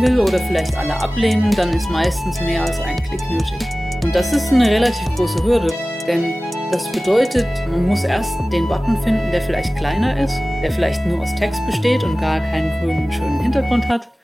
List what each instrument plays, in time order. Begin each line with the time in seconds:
Already playing: harmonium C#3 E3 G#3 E4, flute A5
0.06 808-style bass C#2, violin section G#5, kick, cross-stick, closed hi-hat
0.17 flute G#5
0.27 flute F#5, snare
0.38 closed hi-hat
0.48 808-style bass D2
0.58 808-style bass C#2, closed hi-hat
0.65 808-style bass F#1, harmonium F#3 A3, flute E5, violin section C#6, kick, closed hi-hat
0.72 closed hi-hat
1.00 closed hi-hat
1.11 violin section B5
1.21 808-style bass F#2, flute F#5
1.31 closed hi-hat
1.42 flute G#5
1.47 808-style bass F#1
1.52 violin section A5, flute A5, snare, closed hi-hat
1.63 closed hi-hat
1.73 808-style bass C#2, violin section G#5, kick
1.83 flute B5, closed hi-hat
2.04 808-style bass F#1, kick, closed hi-hat
2.15 flute A5
2.35 flute E5, violin section A5, closed hi-hat
2.67 closed hi-hat
2.77 violin section B5
2.87 flute F#5
2.98 808-style bass F#1, kick
3.08 flute G#5
3.18 flute A5, violin section A5, closed hi-hat
3.29 808-style bass F#2
3.40 808-style bass F#1, violin section G#5, kick, closed hi-hat
3.50 flute G#5
3.60 flute F#5, snare
3.71 808-style bass G#1, closed hi-hat
3.87 808-style bass F#1
3.92 closed hi-hat
4.02 808-style bass C#2, harmonium E3 G#3 E4, flute E5, violin section G#5, kick, closed hi-hat
4.34 closed hi-hat
4.44 violin section F#5
4.54 flute F#5
4.65 closed hi-hat
4.75 808-style bass B1, flute G#5
4.85 violin section E5, flute A5, snare, closed hi-hat
4.96 closed hi-hat
5.06 808-style bass G#2, violin section D5, kick
5.17 flute B5, closed hi-hat
5.38 808-style bass C#2, kick, closed hi-hat
5.48 flute A5
5.69 violin section E5, flute E5, closed hi-hat
6.00 closed hi-hat
6.11 violin section F#5
6.21 flute F#5
6.41 flute G#5
6.52 violin section E5, flute A5, closed hi-hat
6.73 violin section G#5, cross-stick, closed hi-hat
6.84 flute G#5
6.94 flute F#5, snare
7.04 closed hi-hat
7.25 closed hi-hat
7.32 808-style bass F#1, harmonium C#3 F#3 A3 E4, flute E5, closed hi-hat
7.39 closed hi-hat
7.87 808-style bass F#2, flute F#5
8.09 flute G#5
8.14 808-style bass F#1
8.19 flute A5
8.40 808-style bass C#2
8.50 flute B5
8.71 808-style bass F#1
8.81 flute A5
9.02 flute E5
9.54 flute F#5
9.65 808-style bass F#1
9.75 flute G#5
9.85 flute A5
9.96 808-style bass F#2
10.06 808-style bass F#1
10.17 flute G#5
10.27 flute F#5
10.37 808-style bass G#1
10.53 808-style bass F#1
10.69 808-style bass C#2, harmonium C#3 E3 G#3, flute E5
11.20 flute F#5
11.42 808-style bass B1, flute G#5
11.52 flute A5
11.73 808-style bass G#2
11.83 flute B5
12.04 808-style bass C#2
12.15 flute A5
12.36 flute E5
12.77 808-style bass E2
12.88 flute F#5
12.98 808-style bass C#2
13.08 flute G#5
13.19 flute A5
13.29 808-style bass E2
13.40 808-style bass C#2
13.50 flute G#5
13.61 flute F#5
13.81 808-style bass D2